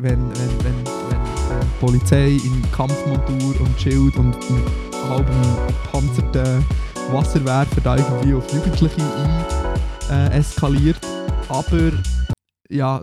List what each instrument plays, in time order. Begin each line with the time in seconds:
0.09 sub bass F#1, tine electric piano F#3 C#4 E4 A4, analog synth pad C#6, kick, ride
0.35 open hi-hat, ride
0.48 sub bass F#1, snare
0.60 kick, snare, ride
0.85 tine electric piano F#3 C#4 E4 A4, open hi-hat
1.00 ride
1.11 sub bass F#1, tine electric piano F#3 C#4 E4 A4, kick, ride
1.25 snare
1.37 sub bass C#2, open hi-hat, ride
1.50 sub bass F#1, tine electric piano F#3 C#4 E4 B4
1.61 kick, snare, ride
1.88 sub bass F#1, open hi-hat, ride
2.01 sub bass F#2, ride
2.13 tine electric piano F#3 C#4 E4 A4, kick, ride
2.26 sub bass F#1, snare
2.38 open hi-hat, ride
2.52 sub bass F#1, snare
2.63 kick, snare, ride
2.89 tine electric piano F#3 C#4 E4 C#5, open hi-hat, ride
3.14 sub bass F#1, tine electric piano F#3 C#4 E4 A4, kick, ride
3.28 snare
3.40 open hi-hat, ride
3.54 sub bass C#2, snare
3.65 kick, snare, ride
3.79 sub bass F#2, ride
3.91 sub bass B1, open hi-hat, ride
4.15 sub bass B1, tine electric piano F#3 B3 D4 A4, kick, ride
4.41 open hi-hat, ride
4.55 sub bass B1, snare
4.67 kick, snare, ride
4.92 tine electric piano F#3 B3 D4 A4, open hi-hat
5.06 ride
5.18 sub bass B1, tine electric piano B3 D4 A4, kick, ride
5.31 snare
5.43 sub bass F#2, open hi-hat, ride
5.57 sub bass B1, tine electric piano F#3 B3 D4 B4
5.69 kick, snare, ride
5.94 sub bass B1, open hi-hat, ride
6.08 sub bass B2, ride
6.19 tine electric piano F#3 B3 D4 A4, kick, ride
6.33 sub bass B1, snare
6.45 open hi-hat, ride
6.59 sub bass B1, snare
6.71 kick, snare, ride
6.95 tine electric piano F#3 B3 D4 C#5, open hi-hat, ride
7.21 tine electric piano F#3 B3 D4 A4, kick, ride
7.35 snare
7.46 open hi-hat, ride
7.61 snare
7.72 kick, snare, ride
7.86 sub bass B1, ride
7.97 tine electric piano F#3 B3 D4 A4, open hi-hat, ride
8.11 tine electric piano F#3 B3 D4 B4
8.22 sub bass F#1, tine electric piano F#3 C#4, analog synth pad F#6, kick, ride
8.48 open hi-hat, ride
8.62 sub bass F#1, snare
8.73 kick, snare, ride
8.99 tine electric piano F#3 C#4 E4 A4, open hi-hat
9.13 ride
9.24 sub bass F#1, tine electric piano F#3 C#4 E4 A4, kick, ride
9.38 snare
9.49 sub bass C#2, open hi-hat, ride
9.63 sub bass F#1, tine electric piano F#3 C#4 E4 B4
9.75 kick, snare, ride
10.01 sub bass F#1, open hi-hat, ride
10.15 sub bass F#2, ride
10.26 tine electric piano F#3 C#4 E4 A4, kick, ride
10.40 sub bass F#1, snare
10.51 open hi-hat, ride
10.65 sub bass F#1, snare
10.76 kick, snare, ride
11.02 tine electric piano F#3 C#4 E4 C#5, open hi-hat, ride
11.28 sub bass F#1, tine electric piano F#3 C#4 E4 A4, kick, ride
11.42 snare
11.54 open hi-hat, ride
11.67 sub bass C#2, snare
11.79 kick, snare, ride
11.92 sub bass F#2, ride
12.04 sub bass B1, open hi-hat, ride
12.29 sub bass B1, tine electric piano F#3 B3, kick, ride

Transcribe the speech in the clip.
wenn, wenn, wenn, wenn, wenn die Polizei in Kampfmontur und Schild und mit halbem gepanzerten Wasserwerfer da irgendwie auf Jugendliche ein, äh, eskaliert. Aber ja,